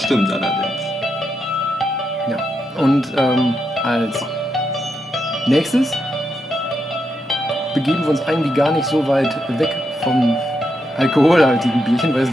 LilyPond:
\new Staff \with { instrumentName = "Clean electric guitar" } { \time 7/8 \key d \mixolydian \tempo 4 = 153 e''4 g''8 d''4 e''8 d''8 | e''4 g''8 d''4 e''8 d''8 | e''4 g''8 d''4 e''8 d''8 | d''4 fis''8 d''4 e''8 d''8 |
d''4 fis''8 d''4 e''8 d''8 | e''4 g''8 d''4 e''8 d''8 | e''4 g''8 d''4 e''8 d''8 | d''4 fis''8 d''4 e''8 d''8 |
e''4 g''8 d''4 e''8 d''8 | }